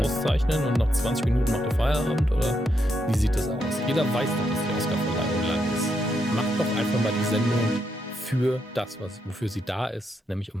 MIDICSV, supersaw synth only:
0, 0, Header, 1, 2, 480
1, 0, Start_track
1, 0, Key_signature, 5, "minor"
1, 0, Tempo, 476190
1, 1720, Time_signature, 4, 2, 24, 8
1, 9755, End_track
2, 0, Start_track
2, 0, Title_t, "Supersaw synth"
2, 0, Program_c, 0, 81
2, 43, Note_on_c, 0, 80, 81
2, 44, Note_on_c, 0, 58, 76
2, 44, Note_on_c, 0, 61, 70
2, 44, Note_on_c, 0, 66, 72
2, 44, Note_on_c, 0, 73, 74
2, 133, Note_off_c, 0, 58, 0
2, 133, Note_off_c, 0, 61, 0
2, 133, Note_off_c, 0, 66, 0
2, 133, Note_off_c, 0, 73, 0
2, 133, Note_off_c, 0, 80, 0
2, 162, Note_on_c, 0, 58, 88
2, 162, Note_on_c, 0, 61, 80
2, 162, Note_on_c, 0, 66, 80
2, 162, Note_on_c, 0, 73, 75
2, 162, Note_on_c, 0, 78, 98
2, 331, Note_off_c, 0, 58, 0
2, 331, Note_off_c, 0, 61, 0
2, 331, Note_off_c, 0, 66, 0
2, 331, Note_off_c, 0, 73, 0
2, 331, Note_off_c, 0, 78, 0
2, 402, Note_on_c, 0, 58, 70
2, 402, Note_on_c, 0, 61, 62
2, 402, Note_on_c, 0, 66, 63
2, 402, Note_on_c, 0, 73, 65
2, 402, Note_on_c, 0, 78, 71
2, 612, Note_off_c, 0, 58, 0
2, 612, Note_off_c, 0, 61, 0
2, 612, Note_off_c, 0, 66, 0
2, 612, Note_off_c, 0, 73, 0
2, 612, Note_off_c, 0, 78, 0
2, 642, Note_on_c, 0, 58, 95
2, 642, Note_on_c, 0, 61, 83
2, 642, Note_on_c, 0, 66, 85
2, 642, Note_on_c, 0, 73, 86
2, 642, Note_on_c, 0, 78, 98
2, 732, Note_off_c, 0, 58, 0
2, 732, Note_off_c, 0, 61, 0
2, 732, Note_off_c, 0, 66, 0
2, 732, Note_off_c, 0, 73, 0
2, 732, Note_off_c, 0, 78, 0
2, 762, Note_on_c, 0, 66, 85
2, 762, Note_on_c, 0, 78, 101
2, 972, Note_off_c, 0, 66, 0
2, 972, Note_off_c, 0, 78, 0
2, 1001, Note_on_c, 0, 66, 63
2, 1002, Note_on_c, 0, 58, 69
2, 1002, Note_on_c, 0, 61, 62
2, 1002, Note_on_c, 0, 73, 64
2, 1002, Note_on_c, 0, 78, 76
2, 1103, Note_off_c, 0, 58, 0
2, 1103, Note_off_c, 0, 61, 0
2, 1103, Note_off_c, 0, 66, 0
2, 1103, Note_off_c, 0, 73, 0
2, 1103, Note_off_c, 0, 78, 0
2, 1122, Note_on_c, 0, 58, 84
2, 1122, Note_on_c, 0, 61, 85
2, 1122, Note_on_c, 0, 66, 79
2, 1122, Note_on_c, 0, 73, 78
2, 1122, Note_on_c, 0, 82, 101
2, 1212, Note_off_c, 0, 58, 0
2, 1212, Note_off_c, 0, 61, 0
2, 1212, Note_off_c, 0, 66, 0
2, 1212, Note_off_c, 0, 73, 0
2, 1212, Note_off_c, 0, 82, 0
2, 1482, Note_on_c, 0, 58, 96
2, 1482, Note_on_c, 0, 61, 89
2, 1482, Note_on_c, 0, 66, 90
2, 1482, Note_on_c, 0, 73, 91
2, 1482, Note_on_c, 0, 78, 100
2, 1692, Note_off_c, 0, 58, 0
2, 1692, Note_off_c, 0, 61, 0
2, 1692, Note_off_c, 0, 66, 0
2, 1692, Note_off_c, 0, 73, 0
2, 1692, Note_off_c, 0, 78, 0
2, 1722, Note_on_c, 0, 61, 79
2, 1722, Note_on_c, 0, 66, 77
2, 1723, Note_on_c, 0, 58, 85
2, 1723, Note_on_c, 0, 73, 75
2, 1891, Note_off_c, 0, 61, 0
2, 1891, Note_off_c, 0, 66, 0
2, 1892, Note_off_c, 0, 58, 0
2, 1892, Note_off_c, 0, 73, 0
2, 1963, Note_on_c, 0, 58, 78
2, 1963, Note_on_c, 0, 61, 68
2, 1963, Note_on_c, 0, 66, 66
2, 1963, Note_on_c, 0, 73, 70
2, 1963, Note_on_c, 0, 80, 81
2, 2053, Note_off_c, 0, 58, 0
2, 2053, Note_off_c, 0, 61, 0
2, 2053, Note_off_c, 0, 66, 0
2, 2053, Note_off_c, 0, 73, 0
2, 2053, Note_off_c, 0, 80, 0
2, 2082, Note_on_c, 0, 58, 86
2, 2082, Note_on_c, 0, 61, 76
2, 2082, Note_on_c, 0, 66, 79
2, 2082, Note_on_c, 0, 73, 77
2, 2082, Note_on_c, 0, 78, 93
2, 2251, Note_off_c, 0, 58, 0
2, 2251, Note_off_c, 0, 61, 0
2, 2251, Note_off_c, 0, 66, 0
2, 2251, Note_off_c, 0, 73, 0
2, 2251, Note_off_c, 0, 78, 0
2, 2321, Note_on_c, 0, 73, 62
2, 2322, Note_on_c, 0, 58, 70
2, 2322, Note_on_c, 0, 61, 61
2, 2322, Note_on_c, 0, 66, 61
2, 2322, Note_on_c, 0, 78, 78
2, 2532, Note_off_c, 0, 58, 0
2, 2532, Note_off_c, 0, 61, 0
2, 2532, Note_off_c, 0, 66, 0
2, 2532, Note_off_c, 0, 73, 0
2, 2532, Note_off_c, 0, 78, 0
2, 2561, Note_on_c, 0, 73, 82
2, 2561, Note_on_c, 0, 78, 98
2, 2562, Note_on_c, 0, 58, 92
2, 2562, Note_on_c, 0, 61, 84
2, 2562, Note_on_c, 0, 66, 88
2, 2652, Note_off_c, 0, 58, 0
2, 2652, Note_off_c, 0, 61, 0
2, 2652, Note_off_c, 0, 66, 0
2, 2652, Note_off_c, 0, 73, 0
2, 2652, Note_off_c, 0, 78, 0
2, 2681, Note_on_c, 0, 58, 88
2, 2892, Note_off_c, 0, 58, 0
2, 2920, Note_on_c, 0, 66, 76
2, 2920, Note_on_c, 0, 73, 70
2, 2921, Note_on_c, 0, 58, 83
2, 2921, Note_on_c, 0, 61, 73
2, 2921, Note_on_c, 0, 78, 93
2, 3011, Note_off_c, 0, 66, 0
2, 3011, Note_off_c, 0, 73, 0
2, 3012, Note_off_c, 0, 58, 0
2, 3012, Note_off_c, 0, 61, 0
2, 3012, Note_off_c, 0, 78, 0
2, 3041, Note_on_c, 0, 58, 71
2, 3041, Note_on_c, 0, 61, 66
2, 3041, Note_on_c, 0, 66, 67
2, 3041, Note_on_c, 0, 73, 69
2, 3041, Note_on_c, 0, 80, 81
2, 3132, Note_off_c, 0, 58, 0
2, 3132, Note_off_c, 0, 61, 0
2, 3132, Note_off_c, 0, 66, 0
2, 3132, Note_off_c, 0, 73, 0
2, 3132, Note_off_c, 0, 80, 0
2, 3401, Note_on_c, 0, 58, 74
2, 3401, Note_on_c, 0, 61, 70
2, 3401, Note_on_c, 0, 66, 70
2, 3401, Note_on_c, 0, 73, 70
2, 3401, Note_on_c, 0, 76, 84
2, 3571, Note_off_c, 0, 58, 0
2, 3571, Note_off_c, 0, 61, 0
2, 3571, Note_off_c, 0, 66, 0
2, 3571, Note_off_c, 0, 73, 0
2, 3571, Note_off_c, 0, 76, 0
2, 3640, Note_on_c, 0, 56, 83
2, 3640, Note_on_c, 0, 59, 77
2, 3640, Note_on_c, 0, 63, 75
2, 3640, Note_on_c, 0, 71, 75
2, 3640, Note_on_c, 0, 75, 92
2, 7828, Note_off_c, 0, 56, 0
2, 7828, Note_off_c, 0, 59, 0
2, 7828, Note_off_c, 0, 63, 0
2, 7828, Note_off_c, 0, 75, 0
2, 7829, Note_off_c, 0, 71, 0
2, 9755, End_track
0, 0, End_of_file